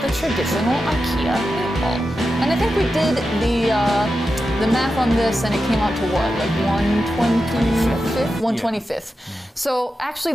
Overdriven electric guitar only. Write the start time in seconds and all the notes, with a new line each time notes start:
0.29 E2 B2 E3
0.70 A2 E3 A3
0.91 E2 B2 E3
1.34 G2 D3 G3
1.75 B2 F#3 B3
1.96 E2 B2
2.18 E2 B2 E3
2.38 B2 F#3 B3
2.60 E2 B2 E3
2.80 A2 E3 A3
3.01 E2 B2
3.22 D3 A3 D4
3.63 C3 G3 C4
4.07 E3 B3 E4
4.26 C3 G3 C4
4.69 D3 A3 D4
5.11 G3 D4 G4
5.32 C3 G3
5.52 C3 G3 C4
5.74 D3 A3 D4
6.15 A3 E4 A4
6.35 D3 A3 D4
6.56 E3 B3 E4
6.77 E2 B2 E3